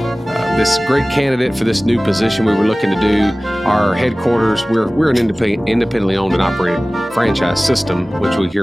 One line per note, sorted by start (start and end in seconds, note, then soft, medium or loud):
0.00 0.24 A#1 loud
0.00 0.35 A#1 medium
0.00 0.45 A#2 medium
0.00 0.44 C#3 medium
0.00 0.45 A#3 medium
0.00 0.46 C4 medium
0.00 0.10 F4 medium
0.00 0.46 F4 medium
0.00 0.13 C#5 medium
0.00 0.14 F5 medium
0.22 0.48 A#1 medium
0.22 1.16 A4 medium
0.22 1.18 A5 loud
0.27 0.36 A1 soft
0.27 1.18 F5 medium
0.37 0.43 A#1 medium
0.43 0.49 B1 medium
0.48 0.69 C2 medium
0.48 0.69 C3 medium
0.48 0.69 F3 medium
0.48 0.69 A3 medium
0.48 0.69 F4 medium
0.96 1.17 C2 medium
0.96 1.17 C3 medium
0.96 1.18 F3 medium
0.96 1.18 A3 medium
0.96 1.18 F4 medium
1.45 1.66 C2 medium
1.45 1.66 C3 medium
1.45 1.66 E3 medium
1.45 1.66 G3 medium
1.45 1.66 D4 medium
1.69 2.41 G1 medium
1.69 2.41 G2 medium
1.69 2.40 C3 medium
1.69 2.41 E3 medium
1.69 2.42 G3 medium
1.69 2.42 D4 medium
1.95 2.18 E4 medium
1.95 2.19 C5 medium
1.95 2.20 E5 medium
2.19 2.42 G4 medium
2.19 2.44 E5 medium
2.19 2.44 G5 medium
2.44 2.65 F2 medium
2.44 2.65 C3 medium
2.44 2.65 F3 medium
2.44 2.65 A3 medium
2.44 2.65 F4 medium
2.44 2.67 A4 medium
2.44 2.68 F5 medium
2.44 2.69 A5 medium
2.68 2.91 A#4 medium
2.68 2.93 G5 medium
2.73 2.93 A#5 medium
2.91 3.62 C2 medium
2.91 2.92 C3 medium
2.91 3.62 C3 medium
2.91 3.62 F3 medium
2.91 3.63 A3 medium
2.91 3.63 F4 medium
2.91 3.16 A4 medium
2.91 3.16 F5 medium
2.95 3.19 A5 medium
3.18 3.29 G4 medium
3.18 3.30 E5 medium
3.18 3.31 G5 medium
3.43 3.88 F4 medium
3.43 3.88 C5 medium
3.43 3.94 F5 medium
3.64 4.35 F2 medium
3.64 4.33 C3 medium
3.64 4.35 F3 medium
3.64 4.35 A3 medium
3.68 4.36 F4 medium
3.92 4.03 D4 medium
3.92 4.03 A4 medium
3.92 4.04 D5 medium
4.15 4.82 C#4 medium
4.15 4.83 A#4 medium
4.15 4.83 C#5 medium
4.37 4.58 A#1 medium
4.37 4.58 A#2 medium
4.37 4.58 C#3 medium
4.37 4.58 G3 medium
4.37 4.58 A#3 medium
4.37 4.58 F4 medium
4.82 5.53 F1 medium
4.82 5.54 F1 medium
4.82 5.53 F2 medium
4.82 5.52 C#3 medium
4.82 5.53 G3 medium
4.82 5.54 A#3 medium
4.86 5.54 F4 medium
5.55 6.25 A#1 medium
5.55 6.26 A#1 loud
5.55 6.25 A#2 medium
5.55 6.24 C#3 medium
5.55 6.25 G3 medium
5.55 6.26 A#3 medium
5.55 6.26 F4 medium
6.29 6.49 C2 medium
6.29 6.50 C2 loud
6.29 6.49 C3 medium
6.29 6.49 F3 medium
6.29 6.49 A3 medium
6.29 6.49 F4 medium
6.29 6.36 A4 medium
6.29 6.36 F5 medium
6.29 6.35 A5 loud
6.41 6.64 F4 medium
6.41 6.64 D5 medium
6.41 6.66 F5 loud
6.66 6.77 D4 medium
6.66 6.77 A#4 medium
6.66 6.77 D5 medium
6.76 6.97 C2 medium
6.76 6.97 C2 loud
6.76 6.97 C3 medium
6.76 6.97 F3 medium
6.76 6.97 A3 medium
6.76 6.97 F4 medium
6.92 7.08 D4 medium
6.92 7.08 A#4 medium
6.92 7.08 D5 loud
7.09 7.24 E4 medium
7.09 7.25 C5 medium
7.09 7.24 E5 medium
7.24 7.45 C2 medium
7.24 7.45 C3 medium
7.24 7.45 D3 medium
7.24 7.45 G3 medium
7.24 7.45 C4 medium
7.24 7.31 D4 medium
7.24 7.45 E4 medium
7.24 7.32 G4 medium
7.24 7.32 D5 medium
7.37 7.59 C4 medium
7.37 7.60 A4 medium
7.37 7.60 C5 medium
7.48 7.97 G1 medium
7.48 8.19 G1 loud
7.48 8.19 G2 medium
7.48 8.18 D3 medium
7.48 8.18 G3 medium
7.48 8.19 C4 medium
7.52 8.20 E4 medium
7.61 7.72 E4 medium
7.61 7.74 C5 medium
7.61 7.73 E5 medium
7.86 7.97 D4 medium
7.86 7.99 A#4 medium
7.86 7.98 D5 medium
7.97 8.20 D#2 medium
8.04 8.10 D2 medium
8.09 8.15 D#2 medium
8.09 8.16 C4 medium
8.13 8.22 E2 medium
8.13 8.18 A4 medium
8.13 8.18 C5 medium
8.21 8.39 F2 loud
8.21 8.38 E3 medium
8.21 8.38 F3 medium
8.21 8.38 A3 medium
8.21 8.38 C4 medium
8.21 8.38 C5 medium
8.21 8.38 E5 loud
8.21 8.38 F5 loud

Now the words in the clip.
uh, this great candidate for this new position we were looking to do. Our headquarters we're we're an independent, independently owned and operated franchise system, which we'll hear